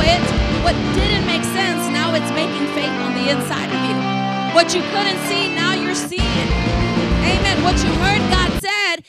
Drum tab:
CC |----------------|----------------|----------------|----------------|
RD |x---x-----------|----------------|----------------|----------------|
HH |----------------|----------------|----------------|----------------|
SD |--o---o-o-o-o-o-|----------------|----------------|----------------|
BD |o---o--oo---o---|----------------|----------------|----------------|

CC |----------------|x---------------|----------------|
RD |----------------|----------------|----------------|
HH |----------------|----o---o---o---|o---o---o---o---|
SD |----------------|--o---o---o---o-|--o---o---o---o-|
BD |----------------|o---o--oo---o--o|o---o--oo---o--o|